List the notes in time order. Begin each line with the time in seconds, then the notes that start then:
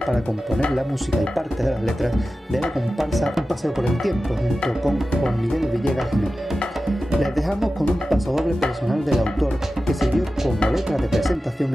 0.01 bombo rim, cowbell, djembe tone
0.13 bombo rim, bombo low, high conga
0.26 djembe slap
0.37 bombo rim, cowbell, djembe slap
0.51 bombo rim, djembe tone, high conga, djembe bass, low conga
0.63 bombo rim, djembe slap, djembe tone
0.76 cowbell
0.89 bombo rim
1.00 djembe tone, high conga
1.13 bombo low, cowbell, djembe slap, djembe tone, djembe bass, low conga
1.26 bombo rim, high conga
1.39 bombo rim
1.51 bombo rim, djembe slap, djembe tone
1.63 cowbell, djembe tone
1.76 bombo rim, high conga
1.88 bombo rim, djembe slap, high conga, djembe bass, low conga
2.01 cowbell, djembe tone
2.13 bombo rim, bombo low, djembe tone, high conga
2.26 djembe slap
2.50 djembe tone, high conga, djembe bass, low conga
2.62 bombo rim, djembe slap
2.76 bombo rim, cowbell, djembe slap
2.88 bombo rim, high conga
3.00 djembe slap, djembe tone
3.12 bombo low, cowbell, djembe slap, djembe bass, low conga
3.26 bombo rim, high conga
3.37 bombo rim, djembe slap
3.50 bombo rim, djembe slap, djembe tone
3.62 cowbell
3.75 bombo rim, djembe slap, high conga
3.87 bombo rim, djembe slap, high conga, djembe bass, low conga
4.00 bombo rim, cowbell, djembe tone
4.12 bombo rim, bombo low, high conga
4.24 djembe slap, djembe tone
4.37 cowbell, djembe tone
4.50 djembe tone, high conga, djembe bass, low conga
4.62 bombo rim, djembe slap
4.75 bombo rim, cowbell, djembe slap, djembe tone
4.87 bombo rim, djembe tone, high conga
5.00 djembe tone
5.12 bombo low, cowbell, djembe slap, djembe tone, djembe bass, low conga
5.25 bombo rim, djembe tone, high conga
5.39 bombo rim
5.50 bombo rim, djembe slap, djembe tone
5.62 cowbell, djembe tone
5.76 bombo rim, high conga
5.87 bombo rim, djembe slap, high conga, djembe bass, low conga
6.00 bombo rim, cowbell, djembe slap, djembe tone
6.12 bombo rim, bombo low, djembe tone, high conga
6.26 djembe slap, djembe tone
6.38 cowbell
6.50 djembe slap, high conga, djembe tone, low conga, djembe bass
6.62 bombo rim, djembe slap
6.75 bombo rim, cowbell, djembe slap
6.87 bombo rim, high conga, djembe tone
7.01 djembe tone
7.12 bombo low, cowbell, djembe slap, djembe tone, low conga, djembe bass
7.25 bombo rim, high conga
7.37 djembe tone
7.52 bombo rim, djembe slap, djembe tone
7.61 cowbell, djembe tone
7.75 bombo rim, high conga
7.87 djembe slap, djembe tone, low conga, djembe bass
8.00 bombo rim, cowbell, high conga, djembe tone
8.12 bombo low, high conga, djembe tone
8.25 djembe slap
8.37 cowbell, djembe slap
8.50 high conga, djembe tone, low conga, djembe bass
8.62 bombo rim, djembe slap
8.75 bombo rim, cowbell, djembe slap
8.87 djembe slap, high conga
9.01 djembe tone
9.11 bombo low, cowbell, djembe slap, djembe tone, low conga, djembe bass, shekere
9.25 bombo rim, high conga
9.37 bombo rim, djembe bass
9.51 bombo rim, djembe slap, djembe tone
9.61 cowbell, djembe slap, shekere
9.76 bombo rim, high conga, djembe tone
9.87 bombo rim, djembe slap, high conga, djembe bass, low conga
10.00 bombo rim, cowbell, djembe tone, djembe bass, shekere
10.12 bombo rim, bombo low, high conga, djembe tone
10.25 djembe slap
10.27 djembe slap
10.36 cowbell, djembe tone, shekere
10.50 high conga, djembe tone, low conga, djembe bass
10.62 bombo rim, djembe slap, djembe bass
10.75 bombo rim, cowbell, djembe slap, djembe tone, shekere
10.87 bombo rim, djembe slap, high conga
10.99 djembe tone
11.01 djembe tone
11.12 bombo low, cowbell, djembe slap, low conga, djembe bass, shekere
11.25 bombo rim, high conga, djembe bass